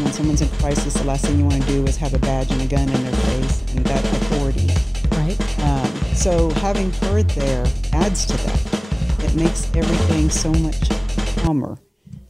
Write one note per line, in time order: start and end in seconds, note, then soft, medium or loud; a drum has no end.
0.06 snare loud
0.06 closed hi-hat medium
0.14 snare medium
0.23 0.40 A#1 medium
0.23 kick loud
0.23 open hi-hat medium
0.34 kick medium
0.42 0.69 F1 loud
0.42 kick loud
0.42 closed hi-hat medium
0.52 snare soft
0.59 kick medium
0.59 closed hi-hat medium
0.70 1.31 F1 medium
0.70 snare soft
0.77 snare loud
0.77 closed hi-hat medium
0.95 snare loud
0.95 closed hi-hat medium
1.14 closed hi-hat medium
1.24 snare medium
1.24 closed hi-hat medium
1.32 1.52 F2 loud
1.50 1.85 F1 medium
1.50 closed hi-hat medium
1.60 snare soft
1.68 snare soft
1.68 closed hi-hat medium
1.87 2.13 F1 loud
1.87 kick loud
1.87 closed hi-hat medium
1.97 closed hi-hat soft
2.05 closed hi-hat medium
2.15 2.85 F1 loud
2.15 kick medium
2.23 snare loud
2.23 closed hi-hat medium
2.41 closed hi-hat medium
2.50 snare medium
2.59 closed hi-hat medium
2.76 kick loud
2.76 closed hi-hat medium
2.86 snare soft
2.94 snare loud
2.94 closed hi-hat medium
3.05 snare medium
3.13 3.30 A#1 medium
3.13 snare medium
3.13 closed hi-hat medium
3.18 snare medium
3.18 closed hi-hat medium
3.23 snare medium
3.23 closed hi-hat medium
3.27 3.58 F1 loud
3.27 snare medium
3.27 closed hi-hat medium
3.31 closed hi-hat medium
3.42 snare soft
3.49 kick loud
3.49 closed hi-hat medium
3.59 4.41 F1 medium
3.59 closed hi-hat soft
3.67 closed hi-hat medium
3.77 kick medium
3.85 snare loud
3.85 closed hi-hat medium
3.95 snare loud
3.95 closed hi-hat medium
4.04 snare loud
4.04 closed hi-hat medium
4.12 snare loud
4.12 closed hi-hat medium
4.21 snare medium
4.21 closed hi-hat medium
4.31 snare loud
4.31 closed hi-hat medium
4.39 4.56 G#1 loud
4.39 closed hi-hat medium
4.50 closed hi-hat soft
4.58 4.74 F2 medium
4.58 closed hi-hat medium
4.68 closed hi-hat medium
4.76 5.02 F1 loud
4.76 kick loud
4.76 closed hi-hat medium
4.87 closed hi-hat soft
4.95 closed hi-hat medium
5.04 5.75 F1 loud
5.04 kick medium
5.12 snare loud
5.12 closed hi-hat medium
5.30 closed hi-hat medium
5.40 snare medium
5.48 closed hi-hat medium
5.58 snare soft
5.66 kick medium
5.66 closed hi-hat medium
5.76 snare soft
5.84 snare loud
5.84 closed hi-hat medium
5.94 snare medium
6.02 6.18 A#1 medium
6.02 kick medium
6.02 open hi-hat medium
6.12 kick medium
6.20 6.47 F1 loud
6.20 kick loud
6.20 closed hi-hat medium
6.30 snare soft
6.38 kick loud
6.38 closed hi-hat medium
6.48 7.09 F1 medium
6.48 snare soft
6.56 snare loud
6.56 closed hi-hat medium
6.75 snare loud
6.75 closed hi-hat medium
6.93 closed hi-hat medium
7.02 snare loud
7.02 closed hi-hat medium
7.11 7.30 F2 loud
7.29 7.64 F1 medium
7.29 closed hi-hat medium
7.39 snare soft
7.47 snare soft
7.47 closed hi-hat medium
7.65 7.91 F1 loud
7.65 kick loud
7.65 closed hi-hat medium
7.75 closed hi-hat soft
7.83 closed hi-hat medium
7.93 8.63 F1 medium
7.93 kick medium
8.01 snare loud
8.01 closed hi-hat medium
8.19 closed hi-hat medium
8.29 snare medium
8.38 closed hi-hat medium
8.47 snare soft
8.55 kick loud
8.55 closed hi-hat medium
8.65 snare soft
8.73 snare loud
8.73 closed hi-hat medium
8.83 snare soft
8.91 9.08 A#1 medium
8.91 kick medium
8.91 open hi-hat medium
9.01 kick medium
9.09 9.36 F1 loud
9.09 kick loud
9.09 closed hi-hat medium
9.18 snare soft
9.27 kick loud
9.27 closed hi-hat medium
9.37 9.99 F1 medium
9.37 snare soft
9.45 snare loud
9.45 closed hi-hat medium
9.63 closed hi-hat medium
9.74 kick loud
9.82 snare medium
9.82 closed hi-hat medium
9.86 snare medium
9.86 closed hi-hat medium
9.92 snare medium
9.92 closed hi-hat medium
9.96 snare medium
9.96 closed hi-hat medium
10.00 10.09 F2 loud
10.00 snare loud
10.00 closed hi-hat medium
10.09 snare loud
10.09 closed hi-hat medium
10.18 10.27 C2 loud
10.18 closed hi-hat medium
10.28 10.35 F1 medium
10.28 snare soft
10.35 10.53 D#1 medium
10.35 snare soft
10.35 closed hi-hat medium
10.54 10.81 F1 loud
10.54 kick loud
10.54 closed hi-hat medium
10.64 closed hi-hat soft
10.72 closed hi-hat medium
10.82 11.47 F1 loud
10.82 kick medium
10.90 snare loud
10.90 closed hi-hat medium
11.09 closed hi-hat medium
11.18 snare medium
11.26 closed hi-hat medium
11.37 snare soft
11.44 kick medium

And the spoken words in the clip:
When someone's in crisis, the last thing you want to do is have a badge and a gun in their face and that authority. Right. Um, so having her there adds to that. It makes everything so much calmer